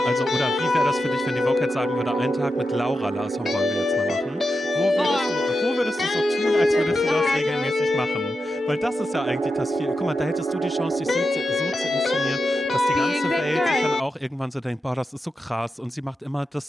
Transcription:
0.00 3.38 B3 medium
0.00 3.37 C#4 medium
0.00 3.38 F#4 medium
0.00 3.38 G4 medium
0.00 3.38 A4 medium
0.00 0.21 B4 medium
0.27 0.58 A4 medium
0.59 2.44 B4 medium
3.40 7.19 B3 medium
3.40 7.19 D4 medium
3.40 7.19 E4 medium
3.40 7.19 F#4 medium
3.40 7.19 G#4 medium
3.46 4.09 D5 medium
4.10 4.18 E5 medium
4.41 5.04 D5 medium
5.05 5.99 B4 medium
5.99 6.95 G#4 medium
6.96 7.26 A#4 medium
7.22 9.13 B3 medium
7.22 9.12 D4 medium
7.22 9.12 A4 medium
7.26 9.12 A4 medium
9.14 11.04 C#4 medium
9.14 11.03 D4 medium
9.14 11.04 E4 medium
9.14 11.03 F#4 medium
9.14 11.04 G#4 medium
11.05 14.01 B3 medium
11.05 14.01 C#4 medium
11.05 14.01 F#4 medium
11.05 14.01 G4 medium
11.05 14.01 A4 medium
11.05 11.73 C#5 medium
11.74 12.04 E5 medium
12.06 12.69 C#5 medium
12.70 13.65 B4 medium
13.66 14.01 A4 medium

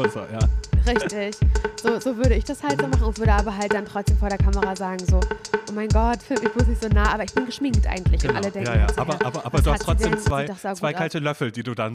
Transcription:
0.04 cross-stick loud
0.41 kick loud
0.41 closed hi-hat medium
0.64 closed hi-hat soft
0.73 kick loud
0.87 closed hi-hat medium
0.96 cross-stick loud
1.09 closed hi-hat soft
1.32 closed hi-hat medium
1.42 kick loud
1.55 cross-stick medium
1.55 closed hi-hat soft
1.64 cross-stick medium
1.78 closed hi-hat medium
1.87 cross-stick loud
2.01 closed hi-hat soft
2.24 kick loud
2.24 closed hi-hat medium
2.47 closed hi-hat soft
2.70 cross-stick medium
2.70 closed hi-hat medium
2.79 cross-stick loud
2.93 kick loud
2.93 cross-stick medium
2.93 closed hi-hat soft
3.16 closed hi-hat medium
3.25 kick loud
3.38 cross-stick medium
3.38 closed hi-hat soft
3.62 closed hi-hat medium
3.71 cross-stick loud
4.07 kick loud
4.07 closed hi-hat medium
4.30 closed hi-hat soft
4.40 kick loud
4.53 closed hi-hat medium
4.62 cross-stick loud
4.76 closed hi-hat soft
4.99 closed hi-hat medium
5.08 kick loud
5.22 cross-stick medium
5.22 closed hi-hat soft
5.31 cross-stick medium
5.45 closed hi-hat medium
5.54 cross-stick loud
5.67 closed hi-hat soft
5.90 kick loud
5.90 closed hi-hat medium
6.13 closed hi-hat soft
6.36 cross-stick medium
6.36 closed hi-hat medium
6.45 cross-stick loud
6.59 kick loud
6.59 cross-stick medium
6.59 closed hi-hat soft
6.82 closed hi-hat medium
6.91 kick loud
7.05 cross-stick medium
7.05 closed hi-hat soft
7.28 closed hi-hat medium
7.37 cross-stick loud
7.74 kick loud
7.74 closed hi-hat medium
7.97 closed hi-hat soft
8.06 kick loud
8.20 closed hi-hat medium
8.29 cross-stick loud
8.43 closed hi-hat soft
8.66 closed hi-hat medium
8.75 kick loud
8.88 cross-stick medium
8.88 closed hi-hat soft
8.98 cross-stick medium
9.12 closed hi-hat medium
9.21 cross-stick loud
9.34 closed hi-hat soft
9.57 kick loud
9.57 closed hi-hat medium
9.80 cross-stick soft
9.80 closed hi-hat soft
9.90 kick medium
10.03 cross-stick medium
10.03 closed hi-hat medium
10.12 cross-stick loud
10.26 kick loud
10.26 cross-stick medium
10.26 closed hi-hat soft

